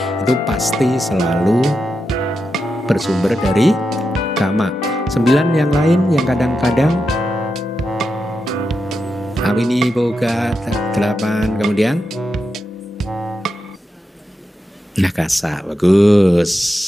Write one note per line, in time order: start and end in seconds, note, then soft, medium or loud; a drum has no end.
0.00 0.24 G2 medium
0.00 2.56 D4 medium
0.00 2.56 F4 medium
0.00 0.25 G4 medium
0.00 2.56 B4 medium
0.00 2.56 D5 medium
0.00 0.28 E5 medium
0.27 2.51 E3 medium
0.27 2.51 F3 soft
0.27 2.51 A3 soft
0.27 2.51 B3 soft
0.27 2.97 A4 medium
0.27 2.96 F5 medium
0.27 closed hi-hat medium
0.52 1.14 A2 medium
0.52 kick medium
0.52 closed hi-hat soft
0.73 cross-stick loud
0.73 closed hi-hat medium
1.19 2.06 A2 medium
1.19 1.35 F4 medium
1.19 1.36 B4 medium
1.19 1.36 E5 medium
1.19 closed hi-hat medium
1.64 muted clean electric guitar stroke soft
1.64 closed hi-hat medium
2.10 2.52 G2 medium
2.10 2.31 F4 medium
2.10 2.31 B4 medium
2.10 2.32 E5 medium
2.10 kick medium
2.10 closed hi-hat medium
2.36 closed hi-hat soft
2.54 2.79 A#2 medium
2.54 3.17 C4 soft
2.54 3.18 C#4 soft
2.54 3.18 D#4 medium
2.54 3.17 G#4 medium
2.54 cross-stick loud
2.54 closed hi-hat medium
2.82 3.00 A#2 medium
3.00 3.43 G2 medium
3.00 cross-stick soft
3.00 open hi-hat soft
3.38 3.45 G#4 medium
3.45 4.13 A2 medium
3.45 3.90 C4 medium
3.45 4.12 A4 medium
3.45 kick loud
3.45 closed hi-hat medium
3.91 4.53 G3 soft
3.91 4.54 B3 medium
3.91 4.54 C4 medium
3.91 4.16 D4 medium
3.91 closed hi-hat medium
4.15 4.24 B2 soft
4.15 4.78 D4 medium
4.15 4.84 B4 loud
4.15 kick medium
4.15 closed hi-hat soft
4.36 cross-stick loud
4.36 closed hi-hat medium
4.82 4.94 B2 soft
4.82 5.25 B3 medium
4.82 4.99 D4 medium
4.82 5.24 G4 medium
4.82 4.99 G4 medium
4.82 5.00 C5 medium
4.82 closed hi-hat medium
5.07 5.69 B2 medium
5.07 kick medium
5.27 6.60 E4 medium
5.27 6.67 C5 loud
5.27 muted clean electric guitar stroke soft
5.27 closed hi-hat medium
5.73 6.15 G2 medium
5.73 5.94 D4 medium
5.73 5.95 G4 medium
5.73 5.95 C5 medium
5.73 kick medium
5.73 closed hi-hat medium
6.18 7.06 D#2 loud
6.18 7.05 F#3 soft
6.18 7.05 G#3 soft
6.18 6.64 C#4 soft
6.18 7.06 F4 medium
6.18 cross-stick loud
6.18 closed hi-hat medium
6.63 6.85 C#4 medium
6.63 6.83 A#4 medium
6.63 cross-stick soft
6.63 closed hi-hat medium
6.89 cross-stick soft
7.08 7.51 A2 medium
7.08 10.69 B2 medium
7.08 10.69 G3 soft
7.08 9.78 E4 medium
7.08 10.69 B4 medium
7.08 9.77 C5 medium
7.08 kick loud
7.08 closed hi-hat medium
7.56 closed hi-hat medium
7.79 8.41 A2 medium
7.79 kick medium
8.00 cross-stick medium
8.00 closed hi-hat medium
8.47 9.39 G2 medium
8.47 8.63 C4 medium
8.47 8.63 G4 medium
8.47 8.63 B4 medium
8.47 closed hi-hat medium
8.71 kick medium
8.91 muted clean electric guitar stroke soft
8.91 closed hi-hat medium
9.37 9.79 B2 medium
9.37 9.58 C4 medium
9.37 9.59 G4 medium
9.37 9.59 B4 medium
9.37 kick medium
9.37 closed hi-hat medium
9.64 closed hi-hat soft
9.82 cross-stick loud
9.82 closed hi-hat medium
10.09 10.27 B2 medium
10.27 10.70 G2 medium
10.27 cross-stick soft
10.27 closed hi-hat medium
10.52 kick medium
10.52 closed hi-hat soft
10.70 11.15 A2 medium
10.70 13.76 G3 medium
10.70 13.76 D4 medium
10.70 13.76 E4 medium
10.70 13.76 C5 medium
10.70 kick loud
10.70 closed hi-hat medium
10.76 13.76 B4 medium
11.19 closed hi-hat medium
11.43 11.62 G2 medium
11.43 kick medium
11.43 closed hi-hat soft
11.64 cross-stick medium
11.64 closed hi-hat medium
12.11 12.52 B2 medium
12.11 closed hi-hat medium
12.34 kick medium
12.55 closed hi-hat medium
13.00 13.42 A2 medium
13.00 kick medium
13.00 closed hi-hat medium
13.45 cross-stick loud
13.45 closed hi-hat medium